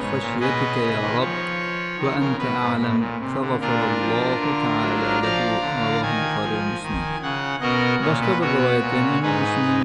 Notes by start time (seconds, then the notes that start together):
0.00 G#2 C#5
0.21 A#2
0.40 B2 G#4 B4 D#5
0.80 C#3
1.00 D#3
1.19 F3 C#5
1.99 D#3
2.19 C#3 A#4
2.38 B2 B4
2.59 G#2
2.80 A2
3.00 A#2
3.20 C3
3.40 D3
3.60 A#2 D4 F4 A#4
3.99 F3
4.40 D3
4.81 F#3
5.21 F3 D5 F5 A#5
5.61 D3
6.01 D#3 G#5
6.43 F3
6.82 D#3
7.22 C#3 F#5
7.61 B2 F#4 A#4 D#5
8.01 A#2 C#5
8.21 B4
8.41 B2 F#4 C#5
8.81 A#2
9.22 G#2 D#4 G#4 B4
9.65 G#2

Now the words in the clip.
خشيتك يا رب وأنت أعلم فغفر الله تعالى له رواه البخاري ومسلم. Boshqa bir rivoyatda ya'ni imom muslimning